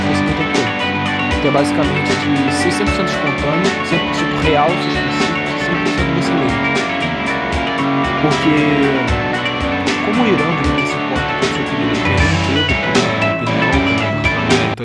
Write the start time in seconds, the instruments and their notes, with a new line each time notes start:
Already playing: clean electric guitar G2, overdriven electric guitar G2 D3
0.01 picked electric bass G1, overdriven electric guitar B3 D4, clean electric guitar G4, closed hi-hat
0.05 overdriven electric guitar G3, clean electric guitar B3
0.15 clean electric guitar D5
0.27 picked electric bass D2, overdriven electric guitar D3 G3 B3, kick, closed hi-hat
0.33 overdriven electric guitar D4
0.40 clean electric guitar A4
0.54 overdriven electric guitar G3 B3 D4, clean electric guitar F#4, snare, closed hi-hat
0.67 clean electric guitar C#5
0.79 picked electric bass F#1, overdriven electric guitar D3 G3, clean electric guitar B3 B4, closed hi-hat
0.83 overdriven electric guitar B3 D4
0.95 picked electric bass G1
1.05 overdriven electric guitar G3 B3 D4, clean electric guitar F#4 D5, closed hi-hat
1.19 picked electric bass G1, clean electric guitar C#5
1.30 picked electric bass B1, overdriven electric guitar G2 D3 G3 B3 D4, clean electric guitar G2 B4, kick, closed hi-hat
1.45 clean electric guitar D5
1.56 picked electric bass G2, clean electric guitar B3 C#5, overdriven electric guitar B3 D4, closed hi-hat
1.60 overdriven electric guitar G3
1.82 picked electric bass G1, overdriven electric guitar D3 G3 B3, clean electric guitar F#4, kick, closed hi-hat
1.86 overdriven electric guitar D4
1.96 clean electric guitar A4
2.08 overdriven electric guitar G3 B3 D4, clean electric guitar F#4, snare, closed hi-hat
2.22 clean electric guitar C#5
2.34 overdriven electric guitar D3 G3 B3 D4, clean electric guitar B3, closed hi-hat
2.47 picked electric bass F#1, clean electric guitar A4
2.60 overdriven electric guitar G3 B3 D4, clean electric guitar F#4 G4, closed hi-hat
2.73 clean electric guitar A4
2.86 clean electric guitar D2 A4, picked electric bass D2, overdriven electric guitar D3 F#3 A3 D4, kick, closed hi-hat
3.13 picked electric bass D2, clean electric guitar A3 F#4, overdriven electric guitar A3 D4, closed hi-hat
3.17 overdriven electric guitar F#3
3.27 clean electric guitar D5
3.38 picked electric bass A1, overdriven electric guitar D3 F#3 A3, kick, closed hi-hat
3.43 overdriven electric guitar D4
3.53 clean electric guitar A4
3.64 overdriven electric guitar A3 D4, clean electric guitar F#4, snare, closed hi-hat
3.69 overdriven electric guitar F#3
3.80 clean electric guitar C#5
3.90 picked electric bass C#2, overdriven electric guitar D3 F#3 A3 D4, clean electric guitar A3 B4, closed hi-hat
4.04 picked electric bass D2
4.17 overdriven electric guitar F#3 A3 D4, clean electric guitar A4 D5, closed hi-hat
4.30 picked electric bass D2, clean electric guitar C#5
4.42 clean electric guitar D2 B4, picked electric bass F#2, overdriven electric guitar D3 F#3 A3, kick, closed hi-hat
4.46 overdriven electric guitar D4
4.58 clean electric guitar D5
4.68 picked electric bass D3, overdriven electric guitar F#3 A3 D4, clean electric guitar G3 C#5, closed hi-hat
4.81 clean electric guitar A3
4.94 picked electric bass D2, overdriven electric guitar D3 F#3 A3, clean electric guitar F#4, kick, closed hi-hat
4.99 overdriven electric guitar D4
5.08 clean electric guitar A4
5.20 overdriven electric guitar D4, clean electric guitar F#4, snare, closed hi-hat
5.24 overdriven electric guitar F#3 A3
5.35 clean electric guitar C#5
5.46 overdriven electric guitar D3 F#3 A3, clean electric guitar A3, closed hi-hat
5.50 overdriven electric guitar D4
5.59 picked electric bass C2, clean electric guitar A4
5.72 overdriven electric guitar A3 D4, clean electric guitar G4 A4, high tom
5.76 overdriven electric guitar F#3
5.86 clean electric guitar A4, snare
5.97 picked electric bass C#2, overdriven electric guitar C#3 F#3 A#3, clean electric guitar C#3 A#4, kick, closed hi-hat
6.02 overdriven electric guitar E4
6.23 picked electric bass C#2, overdriven electric guitar F#3 A#3 E4, clean electric guitar G3 F#4, closed hi-hat
6.38 clean electric guitar C#5
6.48 picked electric bass C#2, overdriven electric guitar C#3 F#3 A#3, clean electric guitar A#3, kick, closed hi-hat
6.53 overdriven electric guitar E4
6.64 clean electric guitar A#4
6.75 overdriven electric guitar A#3 E4, clean electric guitar D4, snare, closed hi-hat
6.79 overdriven electric guitar F#3
6.89 clean electric guitar E4 C#5
7.00 picked electric bass E2, overdriven electric guitar C#3 F#3 A#3 E4, clean electric guitar A#4, closed hi-hat
7.15 picked electric bass C#2
7.26 overdriven electric guitar F#3 A#3 E4, clean electric guitar F#4 D5, closed hi-hat
7.41 picked electric bass C#2, clean electric guitar C#5
7.52 picked electric bass A#2, overdriven electric guitar C#3 F#3 A#3 E4, clean electric guitar C#3 A#4, kick, closed hi-hat
7.67 clean electric guitar D5
7.78 picked electric bass C#3, overdriven electric guitar A#3 E4, clean electric guitar C#5, closed hi-hat
7.82 overdriven electric guitar F#3, clean electric guitar G3
8.04 picked electric bass C#2, overdriven electric guitar C#3 F#3 A#3 E4, clean electric guitar F#4, kick, closed hi-hat
8.09 clean electric guitar A#3
8.17 clean electric guitar A#4
8.30 overdriven electric guitar F#3 A#3 E4, clean electric guitar E4, snare, closed hi-hat
8.43 clean electric guitar C#5
8.55 overdriven electric guitar C#3 F#3 A#3 E4, closed hi-hat
8.70 picked electric bass C#2, clean electric guitar A#4
8.82 overdriven electric guitar F#3 A#3 E4, clean electric guitar F#4 G4, closed hi-hat
8.95 clean electric guitar A#4
9.07 picked electric bass B1, overdriven electric guitar B2 F#3 B3 D4, clean electric guitar B2 A4, kick, closed hi-hat
9.33 picked electric bass B1, overdriven electric guitar B3 D4, clean electric guitar F#4, closed hi-hat
9.37 overdriven electric guitar F#3, clean electric guitar A3
9.45 clean electric guitar D5
9.60 picked electric bass F#2, overdriven electric guitar B2 F#3 B3, clean electric guitar B3, kick, closed hi-hat
9.65 overdriven electric guitar D4
9.72 clean electric guitar A4
9.86 overdriven electric guitar B3 D4, clean electric guitar D4, snare, closed hi-hat
9.91 overdriven electric guitar F#3
9.98 clean electric guitar C#5
10.11 picked electric bass A1, overdriven electric guitar B2 F#3, clean electric guitar A3 B4, closed hi-hat
10.15 overdriven electric guitar B3 D4
10.27 picked electric bass B1
10.37 overdriven electric guitar B3 D4, clean electric guitar D4 D5, closed hi-hat
10.43 overdriven electric guitar F#3
10.51 picked electric bass B1, clean electric guitar C#5
10.63 clean electric guitar D2 B4, picked electric bass D2, overdriven electric guitar D3 F#3, kick, closed hi-hat
10.67 overdriven electric guitar A3 D4
10.78 clean electric guitar D5
10.90 picked electric bass D3, overdriven electric guitar F#3 A3 D4, clean electric guitar B3 C#5, closed hi-hat
11.15 picked electric bass D2, overdriven electric guitar D3 F#3 A3 D4, clean electric guitar F#4, kick, closed hi-hat
11.29 clean electric guitar A4
11.41 clean electric guitar E2, overdriven electric guitar F#3 A3 D4, snare, closed hi-hat
11.55 clean electric guitar C#5
11.66 clean electric guitar F#2, overdriven electric guitar D3 F#3, closed hi-hat
11.71 overdriven electric guitar A3 D4
11.81 picked electric bass B1, clean electric guitar B4
11.92 clean electric guitar G2 A4, overdriven electric guitar A3 D4, snare
11.97 overdriven electric guitar F#3
12.05 clean electric guitar B4, floor tom
12.17 picked electric bass A1, overdriven electric guitar E3 G3 C#4 E4, clean electric guitar D5, kick, crash
12.31 clean electric guitar C#5
12.44 ride
12.56 picked electric bass A2, clean electric guitar B4
12.69 overdriven electric guitar E3 G3 C#4 E4, clean electric guitar C#5, kick, ride
12.83 picked electric bass A1, clean electric guitar B4
12.95 overdriven electric guitar E3 G3 C#4 E4, clean electric guitar A4, snare, ride
13.21 picked electric bass A1, clean electric guitar E5, ride
13.46 picked electric bass A1, overdriven electric guitar E3 G3 C#4 E4, clean electric guitar D5, ride
13.62 clean electric guitar A4
13.72 picked electric bass F#2, overdriven electric guitar E3 G3 C#4 E4, clean electric guitar G4, kick, ride
13.87 clean electric guitar D5
13.98 clean electric guitar E5, ride
14.13 picked electric bass D2
14.24 overdriven electric guitar E3 G3 C#4 E4, clean electric guitar D5, kick, ride
14.38 picked electric bass E2, clean electric guitar A4
14.49 overdriven electric guitar E3 G3 C#4 E4, clean electric guitar G4, snare, ride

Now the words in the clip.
que conseguir o tempo todo que é basicamente de ser 100% espontâneo, 100% real aos seus princípios e 100% você mesmo. Porque como o Irando ninguém se importa aconteceu com ele, ele perdeu o emprego por uma opinião que eu não vou entrar no mérito